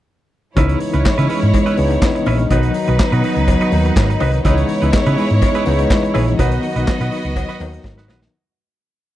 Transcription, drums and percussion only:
0.57 kick loud
0.57 closed hi-hat medium
0.57 cowbell medium
0.69 closed hi-hat soft
0.80 open hi-hat medium
0.94 closed hi-hat medium
1.05 kick loud
1.05 snare loud
1.05 clap medium
1.05 cowbell medium
1.19 closed hi-hat soft
1.30 open hi-hat medium
1.42 closed hi-hat soft
1.54 kick loud
1.54 closed hi-hat medium
1.54 cowbell medium
1.66 closed hi-hat soft
1.77 open hi-hat medium
1.91 closed hi-hat soft
2.02 kick loud
2.02 snare loud
2.02 clap medium
2.02 cowbell medium
2.16 closed hi-hat soft
2.26 open hi-hat medium
2.26 cowbell medium
2.39 closed hi-hat soft
2.50 kick medium
2.50 closed hi-hat medium
2.50 cowbell medium
2.63 closed hi-hat soft
2.74 open hi-hat medium
2.87 closed hi-hat soft
2.99 kick loud
2.99 snare loud
2.99 clap medium
2.99 cowbell medium
3.12 closed hi-hat soft
3.24 open hi-hat medium
3.36 closed hi-hat soft
3.48 kick loud
3.48 closed hi-hat medium
3.48 cowbell medium
3.61 closed hi-hat soft
3.72 open hi-hat medium
3.85 closed hi-hat soft
3.96 kick loud
3.96 snare loud
3.96 clap medium
3.96 cowbell medium
4.10 closed hi-hat soft
4.20 open hi-hat medium
4.20 cowbell medium
4.34 closed hi-hat soft
4.45 kick loud
4.45 closed hi-hat medium
4.45 cowbell medium
4.57 closed hi-hat soft
4.69 open hi-hat medium
4.82 closed hi-hat soft
4.93 kick loud
4.93 snare loud
4.93 clap medium
4.93 cowbell medium
5.06 closed hi-hat soft
5.18 open hi-hat medium
5.30 closed hi-hat soft
5.42 kick loud
5.42 closed hi-hat medium
5.42 cowbell medium
5.55 closed hi-hat soft
5.66 open hi-hat medium
5.79 closed hi-hat soft
5.90 kick loud
5.90 snare loud
5.90 clap loud
5.90 cowbell medium
6.04 closed hi-hat soft
6.14 open hi-hat medium
6.14 cowbell medium
6.28 closed hi-hat soft
6.39 kick loud
6.39 closed hi-hat medium
6.39 cowbell medium
6.51 closed hi-hat soft
6.63 open hi-hat medium
6.76 closed hi-hat soft
6.87 kick loud
6.87 snare loud
6.87 clap medium
6.87 cowbell medium
7.00 snare soft
7.00 closed hi-hat medium
7.12 open hi-hat medium
7.25 closed hi-hat soft
7.36 kick medium
7.36 closed hi-hat medium
7.36 cowbell medium
7.49 closed hi-hat soft
7.60 open hi-hat medium
7.60 cowbell medium
7.73 closed hi-hat medium
7.84 kick loud
7.84 snare medium
7.84 cowbell medium
7.98 snare medium
8.08 snare medium
8.08 cowbell medium
8.22 snare medium

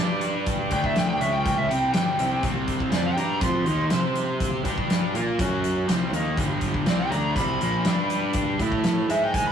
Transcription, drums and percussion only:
0.21 closed hi-hat medium
0.46 kick loud
0.46 closed hi-hat medium
0.71 kick medium
0.71 closed hi-hat medium
0.84 kick medium
0.96 snare medium
0.96 closed hi-hat medium
1.21 closed hi-hat medium
1.46 kick loud
1.46 closed hi-hat medium
1.71 closed hi-hat medium
1.94 snare loud
1.94 closed hi-hat medium
2.19 closed hi-hat medium
2.43 kick loud
2.43 closed hi-hat medium
2.68 kick medium
2.68 closed hi-hat medium
2.80 kick medium
2.92 snare loud
2.92 closed hi-hat medium
3.18 closed hi-hat medium
3.41 kick loud
3.41 closed hi-hat medium
3.66 closed hi-hat medium
3.90 snare loud
3.90 closed hi-hat medium
4.16 closed hi-hat medium
4.40 kick loud
4.40 closed hi-hat medium
4.65 kick medium
4.65 closed hi-hat medium
4.78 kick medium
4.90 snare medium
4.90 closed hi-hat medium
5.15 closed hi-hat medium
5.39 kick loud
5.39 closed hi-hat loud
5.64 closed hi-hat medium
5.89 snare loud
5.89 closed hi-hat medium
6.13 closed hi-hat medium
6.38 kick loud
6.38 closed hi-hat medium
6.61 kick medium
6.61 closed hi-hat medium
6.74 kick medium
6.86 snare loud
6.86 closed hi-hat medium
7.12 closed hi-hat medium
7.36 kick loud
7.36 closed hi-hat medium
7.61 closed hi-hat medium
7.85 snare loud
7.85 closed hi-hat medium
8.10 closed hi-hat medium
8.33 kick loud
8.33 closed hi-hat medium
8.59 kick medium
8.59 closed hi-hat medium
8.72 kick medium
8.84 snare loud
8.84 closed hi-hat medium
9.10 closed hi-hat medium
9.34 kick loud
9.34 closed hi-hat loud

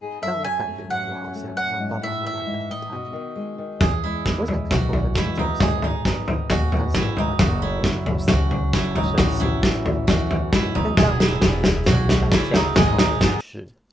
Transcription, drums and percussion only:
3.81 kick medium
3.81 snare soft
3.81 floor tom medium
4.26 kick medium
4.26 snare soft
4.48 floor tom medium
4.71 kick medium
4.71 snare soft
4.71 floor tom medium
4.93 floor tom medium
5.15 kick medium
5.15 snare soft
5.38 floor tom medium
5.60 kick medium
5.60 snare soft
5.60 floor tom loud
5.82 floor tom medium
6.05 kick medium
6.05 snare soft
6.28 floor tom medium
6.50 kick medium
6.50 snare soft
6.50 floor tom medium
6.72 floor tom medium
6.94 kick medium
6.94 snare medium
7.17 floor tom medium
7.39 kick loud
7.39 snare medium
7.39 floor tom loud
7.84 kick medium
7.84 snare medium
8.06 floor tom medium
8.28 kick medium
8.28 snare medium
8.28 floor tom medium
8.51 floor tom medium
8.73 kick medium
8.73 snare medium
8.95 floor tom medium
9.18 kick loud
9.18 snare medium
9.18 floor tom loud
9.41 floor tom medium
9.63 kick medium
9.63 snare medium
9.86 floor tom medium
10.08 kick loud
10.08 snare medium
10.08 floor tom medium
10.31 floor tom medium
10.53 kick loud
10.53 snare medium
10.75 floor tom medium
10.97 kick loud
10.97 snare medium
10.97 floor tom loud
11.20 snare medium
11.42 kick medium
11.42 snare medium
11.64 snare medium
11.64 floor tom medium
11.86 kick medium
11.86 snare medium
11.86 floor tom medium
12.09 snare medium
12.09 floor tom medium
12.32 kick loud
12.32 snare medium
12.54 snare medium
12.54 floor tom medium
12.76 kick loud
12.76 snare medium
12.76 floor tom loud
12.98 snare medium
12.98 floor tom medium
13.21 kick medium
13.21 snare medium

